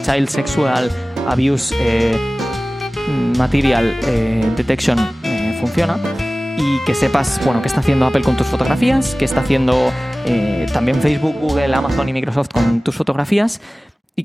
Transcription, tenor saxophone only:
0.34 D4
0.48 C#4
0.76 A#3
1.72 A#4
2.13 G#4
2.39 G4
2.81 G4
2.96 G#4
3.65 G4
3.77 F4
4.03 D4
4.97 F#4
5.24 E4
5.64 D4
5.75 C4
5.79 D4
6.05 D4
6.19 E4
6.60 C5
6.87 G#4
7.19 F#4
7.29 G4
7.70 G4
7.85 G#4
8.25 G4
8.66 E4
8.83 C4
8.92 D4
9.33 C4
9.48 B3
9.64 B3
9.74 C4
10.15 D4
10.30 E4
10.70 D4
10.97 E4
11.91 C4
12.56 C4

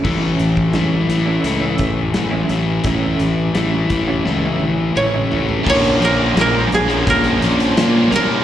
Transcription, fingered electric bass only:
0.05 A1
0.40 A1
0.75 A1
1.09 A1
1.44 C#2
1.80 A1
2.15 A1
2.50 A1
2.84 A1
3.20 A1
3.55 A1
3.90 A1
4.27 C#2
4.62 A1
4.96 A1
5.32 A1
5.67 A#1
6.02 A#1
6.37 A#1
6.73 A#1
7.07 A#1
7.42 A#1
7.77 A#2
8.12 C2

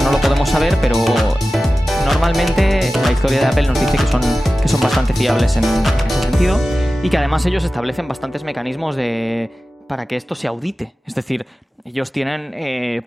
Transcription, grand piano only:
0.00 D3 D4 E4 A4 D5 G5
0.24 D3 D4 E4 A4 D5 E5
0.47 D4 E4 A4 D5 F#5
0.71 A3 E4 G4 A4 C#5 E5
1.07 A3 E4 G4 A4 C#5 F#5
1.54 E3 E4 G4 B4 D5 E5
1.88 E3 E4 G4 B4 D5 G5
2.11 E3 E4 G4 B4 D5 E5
2.35 E4 G4 B4 D5 F#5
2.58 B2 D4 F#4 A4 B4 D5
2.94 B2 D4 F#4 A4 B4 E5
3.41 D3 D4 E4 A4 D5 E5
3.75 D3 D4 E4 A4 D5 G5
3.99 D3 D4 E4 A4 D5 E5
4.22 D4 E4 A4 D5 F#5
4.45 A3 E4 G4 A4 C#5 E5
4.82 A3 E4 G4 A4 C#5 F#5
5.29 E3 E4 G4 B4 D5 E5
5.63 E3 E4 G4 B4 D5 G5
5.86 E3 E4 G4 B4 D5 E5
6.10 E4 G4 B4 D5 F#5
6.33 D4 F#4 A4 B4 D5

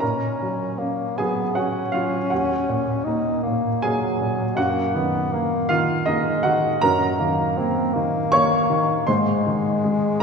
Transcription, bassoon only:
0.00 C#4
0.79 A#3
1.17 B3
1.55 C#4
3.05 D#4
3.43 A#3
3.83 F#3
4.56 A#3
4.95 B3
5.32 A#3
6.07 G#3
6.82 F#3
7.20 A#3
7.58 C4
7.94 A#3
9.07 G#3

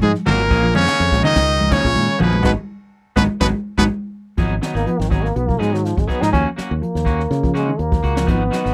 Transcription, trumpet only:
0.01 G#4
0.27 A#4
0.76 C#5
1.25 D#5
1.73 C#5
2.22 B4
2.46 B4
3.17 B4
3.41 B4
3.78 B4

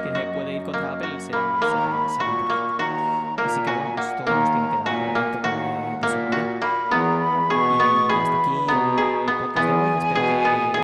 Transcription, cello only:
Already playing: F#2
1.62 D#2
2.22 A#2
2.80 D#2
3.39 A#2
4.28 D#2
4.86 A#2
5.44 D#2
6.03 A#2
6.92 E2
7.50 B2
8.09 E2
8.68 B2
9.56 E2
10.15 B2
10.74 E2

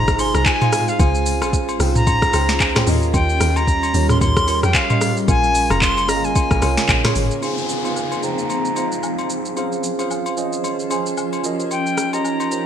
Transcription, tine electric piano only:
Already playing: D#4 F4 G#4 C5 D#5 F5
0.18 D#4 F4 G#4 C5 G#5
0.60 D#4 F4 G#4 C5 F5
0.98 C#4 F4 G#4 C5 F5
1.79 C#4 D#4 G#4 C5 G5
1.86 F4
2.32 C#4 F4 G#4 C5 G5
2.75 C#4 F4 G#4 C5 G5
2.86 C#4 F4 G4 A#4 D#5
3.93 C#4 F4 G4 A#4 C#5
4.46 C#4 F4 G4 A#4 C#5
4.89 C#4 F4 G4 A#4 D#5
5.27 C#4 F4 G#4 A#4 F5
6.07 C#4 F4 G#4 A#4 D#5
6.17 F5
6.61 C#4 F4 G#4 A#4 C#5
7.03 C#4 F4 G#4 A#4 C#5
7.41 D#4 F4 G#4 C5 F5
7.84 D#4 F4 G#4 C5 F5
8.22 D#4 F4 G#4 C5 G5
8.75 D#4 F4 G#4 C5 F5
9.56 C#4 F4 G#4 C5 F5
9.98 C#4 F4 G#4 C5 F5
10.36 C#4 F4 G#4 C5 D#5
10.89 C#4 F4 G#4 C5 G#5
11.43 C#4 F4 F#4 A#4 D#5
11.51 G4
12.12 C#4 F4 G4 A#4 D#5
12.50 C#4 F4 G4 A#4 C5

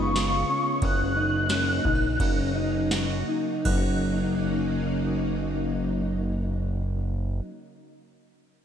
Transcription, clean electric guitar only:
Already playing: D#4
0.16 F4
0.49 C#4
0.82 C#4
1.16 D#4
1.50 C#4
1.85 D#4
2.20 C#4
2.55 D#4
2.91 F#4
3.28 D#4
3.65 F#3
3.69 A#3 C#4
3.77 F#4

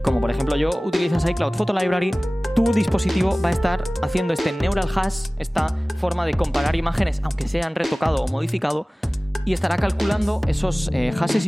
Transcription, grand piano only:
0.07 G4
0.40 A4
0.51 A#4
0.72 A4
0.94 G4
1.15 F4
1.80 G4
2.13 A4
2.23 A#4
2.44 C5
2.66 A#4
2.88 A4
3.31 G4
3.53 A4
3.85 A#4
3.95 C5
4.17 A#4
4.39 A4
4.60 G4

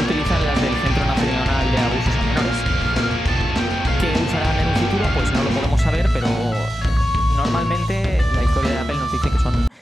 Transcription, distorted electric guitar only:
0.09 G2 D3 G3
0.24 G2 D3 G3
0.55 G2 D3 G3
0.71 G2 D3 G3
0.85 A#2 F3 A#3
1.15 A#2 F3 A#3
1.31 A#2 F3 A#3
1.46 A#2 F3 A#3
1.76 A#2 F3 A#3
1.91 A#2 F3 A#3
2.05 A#2 F3 A#3
2.36 A#2 F3 A#3
2.51 A#2 F3 A#3
2.66 A#2 F3 A#3
2.97 A#2 F3 A#3
3.11 A#2 F3 A#3
3.26 F2 C3 F3
3.55 F2 C3 F3
3.70 F2 C3 F3
3.84 F2 C3 F3
4.15 F2 C3 F3
4.29 F2 C3 F3
4.45 G2 D3 G3
4.75 G2 D3 G3
4.90 G2 D3 G3
5.04 G2 D3 G3
5.36 G2 D3 G3
5.50 G2 D3 G3

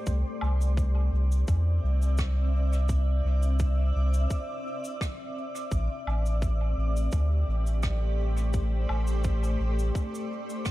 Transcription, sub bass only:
0.07 C2
0.42 C2
1.12 C2
1.48 E2
1.83 C2
3.24 C2
3.95 C2
5.71 A1
6.07 A1
6.77 A1
7.13 D2
7.48 A1
8.89 A1
9.60 A1

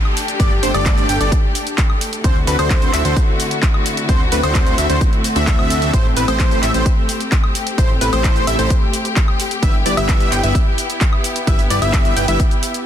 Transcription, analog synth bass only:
0.40 G1
0.63 G1
0.74 G1
1.09 G1
1.20 G1
2.24 D2
2.47 D2
2.59 D2
2.93 D2
3.05 D2
4.09 D2
4.32 D2
4.43 D2
4.78 D2
4.90 D2
5.36 D2
5.93 A1
6.16 A1
6.28 A1
6.63 A1
6.74 A1
7.78 A1
8.01 A1
8.13 A1
8.47 A1
8.59 A1
9.63 G1
9.86 G1
9.97 G1
10.32 G1
10.43 G1
11.47 G1
11.70 G1
11.82 G1
12.16 G1
12.28 G1

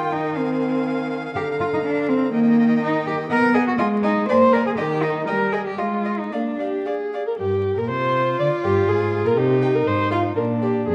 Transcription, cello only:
Already playing: F4
0.12 D#4
0.37 C4
1.36 G4
1.60 F4
1.74 D#4
1.84 D4
2.09 C4
2.32 A#3
2.81 D#4
3.07 G4
3.31 A#4
3.54 G#4
3.68 F#4
3.79 F4
4.03 D#4
4.28 C5
4.53 A#4
4.66 G#4
4.77 G4
5.02 D#4
5.27 A#4
5.52 G#4
5.67 G4
5.78 F4
6.19 D#4
6.32 D4
7.38 G2
7.77 A#2
7.89 C3
8.39 D3
8.63 G2
8.88 G#2
9.24 A#2
9.37 C3
9.86 G#2
10.36 A#2
10.86 F2

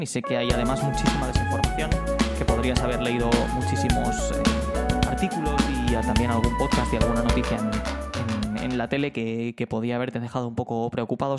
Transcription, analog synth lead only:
0.24 C#5
0.52 E5
0.80 G#5
1.36 G#5
1.65 F#5
1.93 C#5
2.50 C#5
2.78 E5
3.06 G#5
3.63 G#5
3.90 F#5
4.19 C#5
4.76 F#5
5.32 G#5
5.89 A5
6.17 B5
7.02 D5
7.59 E5
7.87 D5
8.15 C#5
8.43 F#5

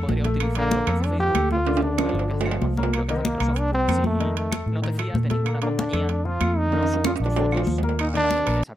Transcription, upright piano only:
Already playing: A3 A4
0.25 A3 A4
0.56 D3 D4
0.87 A3 A4
1.19 F3 F4
1.35 A3 A4
1.67 D3 D4
1.98 F3 F4
2.30 D3 D4
2.46 F3 F4
2.77 A#3 A#4
3.10 D#3 D#4
3.40 A#3 A#4
3.72 G3 G4
3.88 A#3 A#4
4.20 D#3 D#4
4.51 A3 A4
4.82 D#3 D#4
4.98 A3 A4
5.30 A3 A4
5.62 D3 D4
5.93 A3 A4
6.25 F3 F4
6.41 A3 A4
6.73 D#3 D#4
7.04 G#3 G#4
7.36 D3 D4
7.52 F3 F4
7.83 A#3 A#4
8.14 D#3 D4
8.46 A#3 A#4

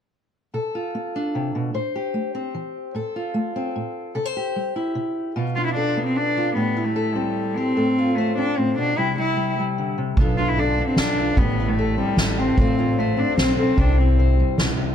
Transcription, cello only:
5.55 F4
5.66 E4
5.75 D4
6.06 C4
6.16 D4
6.56 B3
6.85 A3
7.15 G3
7.56 C4
8.17 A3
8.38 D4
8.58 C4
8.78 D4
8.98 E4
9.19 E4
10.37 F4
10.48 E4
10.59 D4
10.87 C4
10.99 D4
11.38 B3
11.68 A3
11.99 G3
12.38 C4
12.98 A3
13.19 D4
13.39 C4
13.59 C4
13.80 D4
13.98 C4

